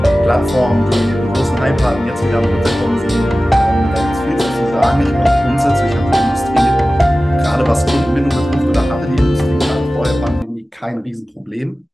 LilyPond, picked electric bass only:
\new Staff \with { instrumentName = "Picked electric bass" } { \clef bass \time 4/4 \key d \minor \tempo 4 = 69 g,,8. g,,4.~ g,,16 g,,4 bes,,8 | c,4. c,4 g,,4 c,8 | d,8. d,4.~ d,16 d,4 c,8 | }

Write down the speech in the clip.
Plattformen, die einen großen Hype hatten, jetzt wieder am runterkommen sind. Ähm, da gibt es viel zu, zu sagen. Ich glaube, grundsätzlich hat die Industrie gerade was Kundenbindung betrifft oder hatte die Industrie gerade vor der Pandemie kein Riesenproblem.